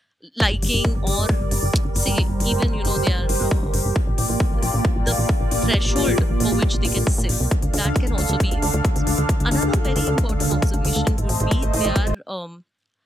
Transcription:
0.40 G3 G4 A#4 D5, kick
0.51 G1
0.62 G1, open hi-hat
0.74 G1
0.85 kick
0.96 G1
1.07 G1, open hi-hat
1.18 G1
1.29 kick
1.40 G1
1.51 G1, open hi-hat
1.62 G1
1.74 kick
1.85 G1
1.96 G1, open hi-hat
2.07 G1
2.18 C5, kick
2.29 G1
2.40 G1, open hi-hat
2.51 G1
2.62 kick
2.74 G1
2.85 G1, open hi-hat
2.96 G1
3.07 kick
3.18 G1
3.29 G1, open hi-hat
3.40 G1
3.51 kick
3.63 G1
3.74 G1, open hi-hat
3.85 G1
3.96 A#3 F4 D5, kick
4.07 A#1
4.18 A#1, open hi-hat
4.29 A#1
4.40 kick
4.51 A#1
4.63 A#1, open hi-hat
4.74 A#1
4.85 kick
4.96 A#1
5.07 A#1, open hi-hat
5.18 A#1
5.29 kick
5.40 A#1
5.51 A#1, open hi-hat
5.63 A#1
5.74 kick
5.85 A#1
5.96 A#1, open hi-hat
6.07 A#1
6.18 kick
6.29 A#1
6.40 A#1, open hi-hat
6.52 A#1
6.62 kick
6.74 A#1
6.85 A#1, open hi-hat
6.96 A#1
7.07 kick
7.18 A#2
7.29 A#1, open hi-hat
7.40 C2
7.51 D3 D4 A4 F5, kick, closed hi-hat
7.62 D2, closed hi-hat
7.74 D2, open hi-hat
7.85 D2, closed hi-hat
7.96 kick, closed hi-hat
8.07 D2, closed hi-hat
8.18 D2, open hi-hat
8.29 D2, closed hi-hat
8.40 kick, closed hi-hat
8.51 D2, closed hi-hat
8.62 D2, open hi-hat
8.74 D2, closed hi-hat
8.85 kick, closed hi-hat
8.96 D2, closed hi-hat
9.07 D2, open hi-hat
9.18 D2, closed hi-hat
9.29 kick, closed hi-hat
9.40 D2, closed hi-hat
9.51 D2, open hi-hat
9.62 D2, closed hi-hat
9.73 kick, closed hi-hat
9.85 D2, closed hi-hat
9.96 D2, open hi-hat
10.07 D2, closed hi-hat
10.18 kick, closed hi-hat
10.29 D2, closed hi-hat
10.40 D2, open hi-hat
10.51 D2, closed hi-hat
10.62 kick, closed hi-hat
10.74 D2, closed hi-hat
10.85 D2, open hi-hat
10.96 D2, closed hi-hat
11.07 A3 C5 D#5, kick, closed hi-hat
11.18 A1, closed hi-hat
11.29 A1, open hi-hat
11.40 A1, closed hi-hat
11.51 kick, closed hi-hat
11.62 A1, closed hi-hat
11.73 A1, open hi-hat
11.85 A1, closed hi-hat
11.96 kick, closed hi-hat
12.07 A1, closed hi-hat

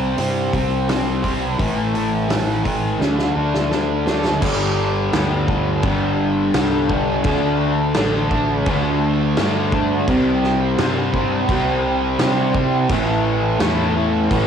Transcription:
Already playing: C2 C3 G3 C4
0.17 G2 C3 G3 C4, open hi-hat
0.53 C2 G3 C4, kick, open hi-hat
0.88 C3 G3 C4, snare, open hi-hat
1.23 G3 C4, kick, open hi-hat
1.59 A1 A2 E3 A3, kick, open hi-hat
1.94 E3 A3, open hi-hat
2.29 A2 E3 A3, snare, open hi-hat
2.64 E3 A3, kick, open hi-hat
3.00 D2 D3 A3 D4, snare
3.19 snare
3.36 D2 A3 D4
3.54 snare
3.71 D3 A3 D4, snare
4.06 A3 D4, snare
4.25 snare
4.42 G1 G2 D3 G3, kick, crash
5.13 D2 G2 D3 G3, snare, crash
5.47 D3 G3, kick
5.83 G1 G2 D3 G3, kick, crash
6.54 C2 G2 D3 G3, snare, crash
6.90 D3 G3, kick
7.24 D2 D3 A3 D4, kick, crash
7.94 A1 D3 A3 D4, snare, crash
8.31 A3 D4, kick
8.66 D2 D3 A3 D4, kick, crash
9.37 G2 D3 A3 D4, snare, crash
9.72 A3 D4, kick
10.08 C2 C3 G3 C4, kick, crash
10.44 snare
10.78 G2 C3 G3 C4, snare, crash
11.14 G3 C4, kick
11.49 C2 C3 G3 C4, kick, crash
12.19 C3 G3 C4, snare, crash
12.54 G3 C4, kick
12.89 A1 A2 E3 A3, kick, crash
13.59 E2 A2 E3 A3, snare, crash
13.94 E3 A3
14.30 A1 A2 E3 A3, kick, crash

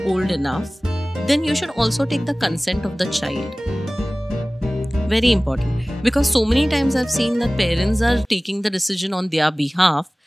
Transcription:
Already playing: D#2
0.09 G4
0.21 D#3 G3 A#3 D4 G4
0.52 D#3 G3 A#3 D4 G4
0.83 F2 F3 C4 D#4 A4
1.15 F3 C4 D#4 A4 C5
1.47 F3 C4 D#4 A4
1.66 A#4
1.77 A#1 D3 F3 A#3 D4 A4
2.10 D3 F3 A#3 D4 A4
2.41 D3 F3 A#3 D4 A4
2.72 D#2 D#3 G3 A#3 D4 G4
3.04 D#3 G3 A#3 D4 G4 D5
3.25 C5
3.35 D#3 G3 A#3 D4 G4
3.58 A#4
3.66 G2 D3 F3 A#3 D4 G4
3.87 D5
3.98 G#1 D3 F3 A#3 D4 G4
4.30 A#1 D3 F3 A#3 D4 G4
4.61 C2 C3 G3 A#3 D#4 G4
4.93 D2 C3 G3 A#3 D#4 G4
5.24 C2 C3 G3 A#3 D#4 G4
5.56 A#1 D3 F3 A#3 D4 G#4
5.87 C2 D3 F3 A#3 D4 G#4
6.18 D2 D3 F3 A#3 D4 G#4
6.50 D#2 D#3 G3 A#3 D4 G4 A#4
6.83 D#3 G3 A#3 D4 G4
7.03 D#5
7.13 D#3 G3 A#3 D4 G4 D5
7.34 C5
7.43 C2 C3 G3 A#3 D#4 G4
7.76 C3 G3 A#3 D#4 G4
8.08 C3 G3 A#3 D#4 G4

